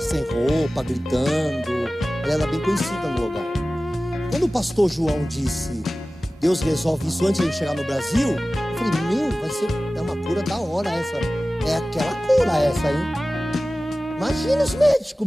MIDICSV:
0, 0, Header, 1, 7, 480
1, 0, Start_track
1, 0, Key_signature, -5, "minor"
1, 0, Tempo, 767263
1, 304, Time_signature, 4, 2, 24, 8
1, 9343, End_track
2, 0, Start_track
2, 0, Title_t, "Electric slide guitar"
2, 0, Program_c, 0, 29
2, 0, Note_on_c, 0, 70, 82
2, 294, Note_off_c, 0, 70, 0
2, 800, Note_on_c, 0, 75, 97
2, 1024, Note_off_c, 0, 75, 0
2, 1042, Note_on_c, 0, 73, 87
2, 1156, Note_off_c, 0, 73, 0
2, 1162, Note_on_c, 0, 70, 72
2, 1265, Note_off_c, 0, 70, 0
2, 1273, Note_on_c, 0, 73, 90
2, 1391, Note_off_c, 0, 73, 0
2, 1400, Note_on_c, 0, 70, 76
2, 1504, Note_off_c, 0, 70, 0
2, 1517, Note_on_c, 0, 68, 83
2, 1633, Note_off_c, 0, 68, 0
2, 1649, Note_on_c, 0, 65, 84
2, 1745, Note_off_c, 0, 65, 0
2, 1752, Note_on_c, 0, 65, 92
2, 2681, Note_off_c, 0, 65, 0
2, 4631, Note_on_c, 0, 75, 108
2, 4858, Note_off_c, 0, 75, 0
2, 4863, Note_on_c, 0, 73, 86
2, 4985, Note_off_c, 0, 73, 0
2, 4998, Note_on_c, 0, 70, 66
2, 5102, Note_off_c, 0, 70, 0
2, 5110, Note_on_c, 0, 73, 83
2, 5229, Note_off_c, 0, 73, 0
2, 5241, Note_on_c, 0, 70, 84
2, 5344, Note_off_c, 0, 70, 0
2, 5357, Note_on_c, 0, 68, 77
2, 5473, Note_off_c, 0, 68, 0
2, 5486, Note_on_c, 0, 65, 85
2, 5586, Note_off_c, 0, 65, 0
2, 5601, Note_on_c, 0, 68, 98
2, 6526, Note_off_c, 0, 68, 0
2, 6792, Note_on_c, 0, 70, 105
2, 7286, Note_off_c, 0, 70, 0
2, 7286, Note_on_c, 0, 68, 105
2, 7486, Note_off_c, 0, 68, 0
2, 7510, Note_on_c, 0, 68, 86
2, 7739, Note_off_c, 0, 68, 0
2, 7758, Note_on_c, 0, 65, 77
2, 7983, Note_off_c, 0, 65, 0
2, 7995, Note_on_c, 0, 63, 92
2, 8222, Note_off_c, 0, 63, 0
2, 8235, Note_on_c, 0, 63, 91
2, 9165, Note_off_c, 0, 63, 0
2, 9343, End_track
3, 0, Start_track
3, 0, Title_t, "Clean electric guitar"
3, 0, Program_c, 1, 27
3, 183, Note_on_c, 1, 72, 49
3, 192, Note_on_c, 1, 68, 50
3, 200, Note_on_c, 1, 61, 48
3, 292, Note_off_c, 1, 61, 0
3, 293, Note_on_c, 1, 58, 80
3, 295, Note_off_c, 1, 68, 0
3, 299, Note_on_c, 1, 61, 87
3, 300, Note_off_c, 1, 72, 0
3, 303, Note_on_c, 1, 68, 81
3, 306, Note_on_c, 1, 72, 89
3, 414, Note_off_c, 1, 72, 0
3, 421, Note_off_c, 1, 68, 0
3, 424, Note_off_c, 1, 61, 0
3, 426, Note_off_c, 1, 58, 0
3, 662, Note_on_c, 1, 72, 57
3, 672, Note_on_c, 1, 68, 46
3, 681, Note_on_c, 1, 61, 43
3, 775, Note_off_c, 1, 61, 0
3, 777, Note_off_c, 1, 68, 0
3, 779, Note_off_c, 1, 72, 0
3, 1257, Note_on_c, 1, 58, 84
3, 1262, Note_on_c, 1, 61, 71
3, 1267, Note_on_c, 1, 68, 73
3, 1269, Note_on_c, 1, 72, 86
3, 1377, Note_off_c, 1, 72, 0
3, 1382, Note_off_c, 1, 68, 0
3, 1386, Note_off_c, 1, 61, 0
3, 1387, Note_off_c, 1, 58, 0
3, 1494, Note_on_c, 1, 58, 56
3, 1500, Note_on_c, 1, 61, 60
3, 1508, Note_on_c, 1, 68, 61
3, 1512, Note_on_c, 1, 72, 65
3, 1648, Note_off_c, 1, 58, 0
3, 1651, Note_off_c, 1, 61, 0
3, 1655, Note_off_c, 1, 68, 0
3, 1657, Note_off_c, 1, 72, 0
3, 1730, Note_on_c, 1, 58, 58
3, 1739, Note_on_c, 1, 61, 62
3, 1743, Note_on_c, 1, 68, 57
3, 1749, Note_on_c, 1, 72, 64
3, 1856, Note_off_c, 1, 72, 0
3, 1862, Note_off_c, 1, 68, 0
3, 1863, Note_off_c, 1, 58, 0
3, 1866, Note_off_c, 1, 61, 0
3, 2101, Note_on_c, 1, 72, 55
3, 2111, Note_on_c, 1, 68, 44
3, 2118, Note_on_c, 1, 61, 38
3, 2217, Note_off_c, 1, 72, 0
3, 2217, Note_on_c, 1, 51, 72
3, 2219, Note_off_c, 1, 61, 0
3, 2222, Note_off_c, 1, 68, 0
3, 2222, Note_on_c, 1, 54, 73
3, 2227, Note_on_c, 1, 61, 77
3, 2231, Note_on_c, 1, 65, 84
3, 2342, Note_off_c, 1, 65, 0
3, 2347, Note_off_c, 1, 51, 0
3, 2348, Note_off_c, 1, 61, 0
3, 2349, Note_off_c, 1, 54, 0
3, 2582, Note_on_c, 1, 65, 60
3, 2593, Note_on_c, 1, 61, 57
3, 2600, Note_on_c, 1, 54, 51
3, 2695, Note_off_c, 1, 54, 0
3, 2698, Note_off_c, 1, 61, 0
3, 2698, Note_off_c, 1, 65, 0
3, 3174, Note_on_c, 1, 51, 79
3, 3179, Note_on_c, 1, 54, 91
3, 3184, Note_on_c, 1, 61, 101
3, 3187, Note_on_c, 1, 65, 98
3, 3300, Note_off_c, 1, 65, 0
3, 3304, Note_off_c, 1, 61, 0
3, 3305, Note_off_c, 1, 51, 0
3, 3307, Note_off_c, 1, 54, 0
3, 3414, Note_on_c, 1, 51, 61
3, 3421, Note_on_c, 1, 54, 66
3, 3427, Note_on_c, 1, 61, 66
3, 3432, Note_on_c, 1, 65, 73
3, 3567, Note_off_c, 1, 51, 0
3, 3571, Note_off_c, 1, 54, 0
3, 3574, Note_off_c, 1, 61, 0
3, 3576, Note_off_c, 1, 65, 0
3, 3656, Note_on_c, 1, 51, 70
3, 3663, Note_on_c, 1, 54, 69
3, 3667, Note_on_c, 1, 61, 75
3, 3673, Note_on_c, 1, 65, 73
3, 3778, Note_off_c, 1, 65, 0
3, 3782, Note_off_c, 1, 61, 0
3, 3786, Note_off_c, 1, 51, 0
3, 3786, Note_off_c, 1, 54, 0
3, 4023, Note_on_c, 1, 65, 55
3, 4032, Note_on_c, 1, 61, 49
3, 4040, Note_on_c, 1, 54, 44
3, 4133, Note_off_c, 1, 61, 0
3, 4134, Note_off_c, 1, 54, 0
3, 4137, Note_on_c, 1, 58, 81
3, 4138, Note_off_c, 1, 65, 0
3, 4141, Note_on_c, 1, 61, 94
3, 4144, Note_on_c, 1, 68, 90
3, 4147, Note_on_c, 1, 72, 94
3, 4257, Note_off_c, 1, 72, 0
3, 4263, Note_off_c, 1, 68, 0
3, 4266, Note_off_c, 1, 58, 0
3, 4266, Note_off_c, 1, 61, 0
3, 4504, Note_on_c, 1, 72, 57
3, 4514, Note_on_c, 1, 68, 54
3, 4522, Note_on_c, 1, 61, 46
3, 4612, Note_off_c, 1, 61, 0
3, 4614, Note_off_c, 1, 68, 0
3, 4618, Note_off_c, 1, 72, 0
3, 5096, Note_on_c, 1, 58, 80
3, 5101, Note_on_c, 1, 61, 77
3, 5106, Note_on_c, 1, 68, 84
3, 5111, Note_on_c, 1, 72, 89
3, 5220, Note_off_c, 1, 72, 0
3, 5225, Note_off_c, 1, 68, 0
3, 5226, Note_off_c, 1, 58, 0
3, 5228, Note_off_c, 1, 61, 0
3, 5334, Note_on_c, 1, 58, 58
3, 5341, Note_on_c, 1, 61, 52
3, 5349, Note_on_c, 1, 68, 58
3, 5353, Note_on_c, 1, 72, 61
3, 5487, Note_off_c, 1, 58, 0
3, 5490, Note_off_c, 1, 61, 0
3, 5494, Note_off_c, 1, 68, 0
3, 5497, Note_off_c, 1, 72, 0
3, 5574, Note_on_c, 1, 58, 55
3, 5583, Note_on_c, 1, 61, 64
3, 5588, Note_on_c, 1, 68, 62
3, 5591, Note_on_c, 1, 72, 66
3, 5699, Note_off_c, 1, 72, 0
3, 5703, Note_off_c, 1, 68, 0
3, 5705, Note_off_c, 1, 58, 0
3, 5706, Note_off_c, 1, 61, 0
3, 5939, Note_on_c, 1, 72, 53
3, 5949, Note_on_c, 1, 68, 47
3, 5957, Note_on_c, 1, 61, 39
3, 6054, Note_off_c, 1, 61, 0
3, 6056, Note_off_c, 1, 72, 0
3, 6056, Note_on_c, 1, 58, 74
3, 6057, Note_off_c, 1, 68, 0
3, 6062, Note_on_c, 1, 61, 75
3, 6065, Note_on_c, 1, 68, 76
3, 6069, Note_on_c, 1, 72, 80
3, 6177, Note_off_c, 1, 72, 0
3, 6180, Note_off_c, 1, 68, 0
3, 6185, Note_off_c, 1, 61, 0
3, 6186, Note_off_c, 1, 58, 0
3, 6420, Note_on_c, 1, 72, 58
3, 6431, Note_on_c, 1, 68, 59
3, 6439, Note_on_c, 1, 61, 52
3, 6532, Note_off_c, 1, 61, 0
3, 6535, Note_off_c, 1, 68, 0
3, 6536, Note_off_c, 1, 72, 0
3, 7013, Note_on_c, 1, 58, 84
3, 7018, Note_on_c, 1, 61, 81
3, 7024, Note_on_c, 1, 68, 88
3, 7027, Note_on_c, 1, 72, 83
3, 7138, Note_off_c, 1, 72, 0
3, 7141, Note_off_c, 1, 68, 0
3, 7145, Note_off_c, 1, 58, 0
3, 7147, Note_off_c, 1, 61, 0
3, 7256, Note_on_c, 1, 58, 52
3, 7264, Note_on_c, 1, 61, 56
3, 7270, Note_on_c, 1, 68, 64
3, 7275, Note_on_c, 1, 72, 65
3, 7409, Note_off_c, 1, 58, 0
3, 7413, Note_off_c, 1, 61, 0
3, 7416, Note_off_c, 1, 68, 0
3, 7419, Note_off_c, 1, 72, 0
3, 7494, Note_on_c, 1, 58, 61
3, 7503, Note_on_c, 1, 61, 58
3, 7509, Note_on_c, 1, 68, 62
3, 7514, Note_on_c, 1, 72, 65
3, 7621, Note_off_c, 1, 72, 0
3, 7625, Note_off_c, 1, 68, 0
3, 7626, Note_off_c, 1, 58, 0
3, 7629, Note_off_c, 1, 61, 0
3, 7865, Note_on_c, 1, 72, 54
3, 7876, Note_on_c, 1, 68, 50
3, 7883, Note_on_c, 1, 61, 43
3, 7978, Note_on_c, 1, 51, 73
3, 7979, Note_off_c, 1, 61, 0
3, 7980, Note_off_c, 1, 72, 0
3, 7983, Note_on_c, 1, 54, 71
3, 7985, Note_off_c, 1, 68, 0
3, 7987, Note_on_c, 1, 61, 80
3, 7990, Note_on_c, 1, 65, 81
3, 8101, Note_off_c, 1, 65, 0
3, 8106, Note_off_c, 1, 61, 0
3, 8108, Note_off_c, 1, 51, 0
3, 8109, Note_off_c, 1, 54, 0
3, 8346, Note_on_c, 1, 65, 56
3, 8355, Note_on_c, 1, 61, 53
3, 8363, Note_on_c, 1, 54, 45
3, 8456, Note_off_c, 1, 54, 0
3, 8460, Note_off_c, 1, 61, 0
3, 8460, Note_off_c, 1, 65, 0
3, 8940, Note_on_c, 1, 51, 80
3, 8944, Note_on_c, 1, 54, 83
3, 8949, Note_on_c, 1, 61, 90
3, 8951, Note_on_c, 1, 65, 97
3, 9063, Note_off_c, 1, 65, 0
3, 9068, Note_off_c, 1, 61, 0
3, 9070, Note_off_c, 1, 51, 0
3, 9070, Note_off_c, 1, 54, 0
3, 9179, Note_on_c, 1, 51, 65
3, 9188, Note_on_c, 1, 54, 64
3, 9192, Note_on_c, 1, 61, 68
3, 9198, Note_on_c, 1, 65, 68
3, 9331, Note_off_c, 1, 51, 0
3, 9336, Note_off_c, 1, 54, 0
3, 9338, Note_off_c, 1, 61, 0
3, 9341, Note_off_c, 1, 65, 0
3, 9343, End_track
4, 0, Start_track
4, 0, Title_t, "Fingered electric bass"
4, 0, Program_c, 2, 33
4, 0, Note_on_c, 2, 34, 91
4, 167, Note_off_c, 2, 34, 0
4, 304, Note_on_c, 2, 34, 92
4, 523, Note_off_c, 2, 34, 0
4, 543, Note_on_c, 2, 41, 86
4, 1237, Note_off_c, 2, 41, 0
4, 1264, Note_on_c, 2, 34, 91
4, 2085, Note_off_c, 2, 34, 0
4, 2224, Note_on_c, 2, 39, 87
4, 2441, Note_off_c, 2, 39, 0
4, 2458, Note_on_c, 2, 34, 82
4, 3154, Note_off_c, 2, 34, 0
4, 3180, Note_on_c, 2, 39, 90
4, 4002, Note_off_c, 2, 39, 0
4, 4139, Note_on_c, 2, 34, 88
4, 4358, Note_off_c, 2, 34, 0
4, 4385, Note_on_c, 2, 41, 85
4, 5078, Note_off_c, 2, 41, 0
4, 5103, Note_on_c, 2, 34, 86
4, 5924, Note_off_c, 2, 34, 0
4, 6061, Note_on_c, 2, 34, 91
4, 6280, Note_off_c, 2, 34, 0
4, 6302, Note_on_c, 2, 41, 86
4, 6997, Note_off_c, 2, 41, 0
4, 7023, Note_on_c, 2, 34, 91
4, 7718, Note_off_c, 2, 34, 0
4, 7743, Note_on_c, 2, 41, 78
4, 7858, Note_off_c, 2, 41, 0
4, 7871, Note_on_c, 2, 39, 74
4, 7981, Note_off_c, 2, 39, 0
4, 7984, Note_on_c, 2, 39, 90
4, 8202, Note_off_c, 2, 39, 0
4, 8223, Note_on_c, 2, 34, 83
4, 8919, Note_off_c, 2, 34, 0
4, 8945, Note_on_c, 2, 39, 94
4, 9343, Note_off_c, 2, 39, 0
4, 9343, End_track
5, 0, Start_track
5, 0, Title_t, "Muted clean electric guitar strokes"
5, 59, Note_on_c, 9, 29, 35
5, 122, Note_off_c, 9, 29, 0
5, 422, Note_on_c, 9, 29, 45
5, 484, Note_off_c, 9, 29, 0
5, 536, Note_on_c, 9, 29, 46
5, 599, Note_off_c, 9, 29, 0
5, 779, Note_on_c, 9, 29, 38
5, 842, Note_off_c, 9, 29, 0
5, 1016, Note_on_c, 9, 29, 39
5, 1079, Note_off_c, 9, 29, 0
5, 1147, Note_on_c, 9, 29, 40
5, 1209, Note_off_c, 9, 29, 0
5, 1385, Note_on_c, 9, 29, 41
5, 1447, Note_off_c, 9, 29, 0
5, 1863, Note_on_c, 9, 29, 44
5, 1926, Note_off_c, 9, 29, 0
5, 1976, Note_on_c, 9, 29, 41
5, 2039, Note_off_c, 9, 29, 0
5, 2350, Note_on_c, 9, 29, 45
5, 2412, Note_off_c, 9, 29, 0
5, 2459, Note_on_c, 9, 29, 46
5, 2521, Note_off_c, 9, 29, 0
5, 2699, Note_on_c, 9, 29, 39
5, 2761, Note_off_c, 9, 29, 0
5, 2938, Note_on_c, 9, 29, 47
5, 3001, Note_off_c, 9, 29, 0
5, 3067, Note_on_c, 9, 29, 54
5, 3130, Note_off_c, 9, 29, 0
5, 3307, Note_on_c, 9, 29, 47
5, 3370, Note_off_c, 9, 29, 0
5, 3785, Note_on_c, 9, 29, 46
5, 3848, Note_off_c, 9, 29, 0
5, 3897, Note_on_c, 9, 29, 43
5, 3960, Note_off_c, 9, 29, 0
5, 4265, Note_on_c, 9, 29, 52
5, 4328, Note_off_c, 9, 29, 0
5, 4382, Note_on_c, 9, 29, 46
5, 4444, Note_off_c, 9, 29, 0
5, 4617, Note_on_c, 9, 29, 38
5, 4679, Note_off_c, 9, 29, 0
5, 4857, Note_on_c, 9, 29, 40
5, 4920, Note_off_c, 9, 29, 0
5, 4985, Note_on_c, 9, 29, 42
5, 5048, Note_off_c, 9, 29, 0
5, 5228, Note_on_c, 9, 29, 43
5, 5291, Note_off_c, 9, 29, 0
5, 5706, Note_on_c, 9, 29, 41
5, 5769, Note_off_c, 9, 29, 0
5, 5817, Note_on_c, 9, 29, 36
5, 5880, Note_off_c, 9, 29, 0
5, 6185, Note_on_c, 9, 29, 51
5, 6247, Note_off_c, 9, 29, 0
5, 6299, Note_on_c, 9, 29, 47
5, 6361, Note_off_c, 9, 29, 0
5, 6537, Note_on_c, 9, 29, 43
5, 6599, Note_off_c, 9, 29, 0
5, 6774, Note_on_c, 9, 29, 43
5, 6836, Note_off_c, 9, 29, 0
5, 6902, Note_on_c, 9, 29, 40
5, 6965, Note_off_c, 9, 29, 0
5, 7145, Note_on_c, 9, 29, 41
5, 7208, Note_off_c, 9, 29, 0
5, 7741, Note_on_c, 9, 29, 37
5, 7804, Note_off_c, 9, 29, 0
5, 8108, Note_on_c, 9, 29, 41
5, 8171, Note_off_c, 9, 29, 0
5, 8219, Note_on_c, 9, 29, 39
5, 8282, Note_off_c, 9, 29, 0
5, 8459, Note_on_c, 9, 29, 39
5, 8522, Note_off_c, 9, 29, 0
5, 8701, Note_on_c, 9, 29, 38
5, 8763, Note_off_c, 9, 29, 0
5, 8826, Note_on_c, 9, 29, 46
5, 8888, Note_off_c, 9, 29, 0
5, 9070, Note_on_c, 9, 29, 50
5, 9133, Note_off_c, 9, 29, 0
5, 9343, End_track
6, 0, Start_track
6, 0, Title_t, "Muted fingered electric bass strokes"
6, 189, Note_on_c, 9, 29, 35
6, 251, Note_off_c, 9, 29, 0
6, 2106, Note_on_c, 9, 29, 35
6, 2169, Note_off_c, 9, 29, 0
6, 4029, Note_on_c, 9, 29, 37
6, 4092, Note_off_c, 9, 29, 0
6, 5951, Note_on_c, 9, 29, 34
6, 6013, Note_off_c, 9, 29, 0
6, 9343, End_track
7, 0, Start_track
7, 0, Title_t, "Drums"
7, 67, Note_on_c, 9, 43, 95
7, 130, Note_off_c, 9, 43, 0
7, 195, Note_on_c, 9, 43, 80
7, 257, Note_off_c, 9, 43, 0
7, 306, Note_on_c, 9, 36, 110
7, 308, Note_on_c, 9, 49, 94
7, 368, Note_off_c, 9, 36, 0
7, 370, Note_off_c, 9, 49, 0
7, 550, Note_on_c, 9, 42, 59
7, 612, Note_off_c, 9, 42, 0
7, 786, Note_on_c, 9, 42, 77
7, 786, Note_on_c, 9, 54, 102
7, 793, Note_on_c, 9, 38, 100
7, 848, Note_off_c, 9, 42, 0
7, 848, Note_off_c, 9, 54, 0
7, 855, Note_off_c, 9, 38, 0
7, 1026, Note_on_c, 9, 42, 60
7, 1089, Note_off_c, 9, 42, 0
7, 1264, Note_on_c, 9, 36, 87
7, 1267, Note_on_c, 9, 42, 79
7, 1326, Note_off_c, 9, 36, 0
7, 1329, Note_off_c, 9, 42, 0
7, 1504, Note_on_c, 9, 36, 77
7, 1505, Note_on_c, 9, 42, 60
7, 1567, Note_off_c, 9, 36, 0
7, 1568, Note_off_c, 9, 42, 0
7, 1747, Note_on_c, 9, 42, 81
7, 1747, Note_on_c, 9, 54, 114
7, 1753, Note_on_c, 9, 38, 108
7, 1809, Note_off_c, 9, 42, 0
7, 1809, Note_off_c, 9, 54, 0
7, 1816, Note_off_c, 9, 38, 0
7, 1984, Note_on_c, 9, 36, 84
7, 1988, Note_on_c, 9, 42, 63
7, 2047, Note_off_c, 9, 36, 0
7, 2050, Note_off_c, 9, 42, 0
7, 2223, Note_on_c, 9, 36, 102
7, 2225, Note_on_c, 9, 42, 78
7, 2286, Note_off_c, 9, 36, 0
7, 2288, Note_off_c, 9, 42, 0
7, 2463, Note_on_c, 9, 42, 58
7, 2526, Note_off_c, 9, 42, 0
7, 2703, Note_on_c, 9, 42, 80
7, 2703, Note_on_c, 9, 54, 107
7, 2710, Note_on_c, 9, 38, 106
7, 2765, Note_off_c, 9, 42, 0
7, 2765, Note_off_c, 9, 54, 0
7, 2772, Note_off_c, 9, 38, 0
7, 2945, Note_on_c, 9, 42, 59
7, 3008, Note_off_c, 9, 42, 0
7, 3181, Note_on_c, 9, 36, 82
7, 3184, Note_on_c, 9, 42, 86
7, 3244, Note_off_c, 9, 36, 0
7, 3247, Note_off_c, 9, 42, 0
7, 3421, Note_on_c, 9, 36, 80
7, 3422, Note_on_c, 9, 42, 67
7, 3483, Note_off_c, 9, 36, 0
7, 3485, Note_off_c, 9, 42, 0
7, 3662, Note_on_c, 9, 42, 86
7, 3662, Note_on_c, 9, 54, 113
7, 3669, Note_on_c, 9, 38, 111
7, 3725, Note_off_c, 9, 42, 0
7, 3725, Note_off_c, 9, 54, 0
7, 3732, Note_off_c, 9, 38, 0
7, 3899, Note_on_c, 9, 42, 66
7, 3900, Note_on_c, 9, 36, 78
7, 3962, Note_off_c, 9, 36, 0
7, 3962, Note_off_c, 9, 42, 0
7, 4139, Note_on_c, 9, 42, 81
7, 4140, Note_on_c, 9, 36, 113
7, 4201, Note_off_c, 9, 42, 0
7, 4202, Note_off_c, 9, 36, 0
7, 4382, Note_on_c, 9, 42, 58
7, 4444, Note_off_c, 9, 42, 0
7, 4618, Note_on_c, 9, 42, 82
7, 4618, Note_on_c, 9, 54, 101
7, 4625, Note_on_c, 9, 38, 108
7, 4681, Note_off_c, 9, 42, 0
7, 4681, Note_off_c, 9, 54, 0
7, 4688, Note_off_c, 9, 38, 0
7, 4860, Note_on_c, 9, 42, 62
7, 4922, Note_off_c, 9, 42, 0
7, 5102, Note_on_c, 9, 36, 80
7, 5102, Note_on_c, 9, 42, 77
7, 5164, Note_off_c, 9, 36, 0
7, 5164, Note_off_c, 9, 42, 0
7, 5342, Note_on_c, 9, 36, 77
7, 5343, Note_on_c, 9, 42, 54
7, 5350, Note_on_c, 9, 38, 30
7, 5405, Note_off_c, 9, 36, 0
7, 5406, Note_off_c, 9, 42, 0
7, 5413, Note_off_c, 9, 38, 0
7, 5583, Note_on_c, 9, 42, 80
7, 5583, Note_on_c, 9, 54, 117
7, 5589, Note_on_c, 9, 38, 106
7, 5645, Note_off_c, 9, 42, 0
7, 5645, Note_off_c, 9, 54, 0
7, 5652, Note_off_c, 9, 38, 0
7, 5824, Note_on_c, 9, 36, 80
7, 5827, Note_on_c, 9, 42, 63
7, 5886, Note_off_c, 9, 36, 0
7, 5889, Note_off_c, 9, 42, 0
7, 6064, Note_on_c, 9, 36, 112
7, 6065, Note_on_c, 9, 42, 84
7, 6126, Note_off_c, 9, 36, 0
7, 6127, Note_off_c, 9, 42, 0
7, 6304, Note_on_c, 9, 42, 53
7, 6367, Note_off_c, 9, 42, 0
7, 6543, Note_on_c, 9, 42, 76
7, 6543, Note_on_c, 9, 54, 103
7, 6550, Note_on_c, 9, 38, 96
7, 6606, Note_off_c, 9, 42, 0
7, 6606, Note_off_c, 9, 54, 0
7, 6613, Note_off_c, 9, 38, 0
7, 6784, Note_on_c, 9, 42, 60
7, 6846, Note_off_c, 9, 42, 0
7, 7024, Note_on_c, 9, 36, 86
7, 7024, Note_on_c, 9, 42, 81
7, 7087, Note_off_c, 9, 36, 0
7, 7087, Note_off_c, 9, 42, 0
7, 7264, Note_on_c, 9, 36, 74
7, 7266, Note_on_c, 9, 42, 58
7, 7327, Note_off_c, 9, 36, 0
7, 7329, Note_off_c, 9, 42, 0
7, 7504, Note_on_c, 9, 42, 90
7, 7504, Note_on_c, 9, 54, 112
7, 7510, Note_on_c, 9, 38, 118
7, 7566, Note_off_c, 9, 42, 0
7, 7566, Note_off_c, 9, 54, 0
7, 7573, Note_off_c, 9, 38, 0
7, 7744, Note_on_c, 9, 36, 78
7, 7745, Note_on_c, 9, 42, 67
7, 7806, Note_off_c, 9, 36, 0
7, 7808, Note_off_c, 9, 42, 0
7, 7984, Note_on_c, 9, 36, 109
7, 7987, Note_on_c, 9, 42, 91
7, 8047, Note_off_c, 9, 36, 0
7, 8050, Note_off_c, 9, 42, 0
7, 8227, Note_on_c, 9, 42, 60
7, 8290, Note_off_c, 9, 42, 0
7, 8466, Note_on_c, 9, 42, 82
7, 8466, Note_on_c, 9, 54, 101
7, 8473, Note_on_c, 9, 38, 106
7, 8529, Note_off_c, 9, 42, 0
7, 8529, Note_off_c, 9, 54, 0
7, 8536, Note_off_c, 9, 38, 0
7, 8707, Note_on_c, 9, 42, 61
7, 8769, Note_off_c, 9, 42, 0
7, 8944, Note_on_c, 9, 36, 83
7, 8945, Note_on_c, 9, 42, 82
7, 9007, Note_off_c, 9, 36, 0
7, 9008, Note_off_c, 9, 42, 0
7, 9184, Note_on_c, 9, 36, 74
7, 9186, Note_on_c, 9, 42, 58
7, 9193, Note_on_c, 9, 38, 31
7, 9247, Note_off_c, 9, 36, 0
7, 9249, Note_off_c, 9, 42, 0
7, 9256, Note_off_c, 9, 38, 0
7, 9343, End_track
0, 0, End_of_file